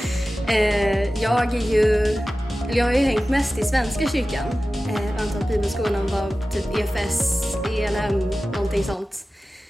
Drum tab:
CC |x---------------|----------------|----------------|----------------|
HH |xxoxxxoxxxoxxxox|xxoxxxoxxxoxxxox|xxoxxxo-xxoxxxox|xxoxxxo-xxoxxxox|
CP |----x-------x---|----x----x--x---|----x-------x---|----x----x--x---|
T2 |----------------|----------------|----------------|----------------|
BD |o---o---o---o---|o---o-o-o---o---|o---o---o---o---|o---o-o-o---o---|

CC |----------------|
HH |xxo-xxoxxxoxxxox|
CP |----x-------x---|
T2 |-------o------o-|
BD |o---o---o---o---|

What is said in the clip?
eh, jag är ju, eller jag har ju hängt mest i Svenska kyrkan. Eh, jag antar att bibelskolan var typ EFS, ELM, någonting sånt.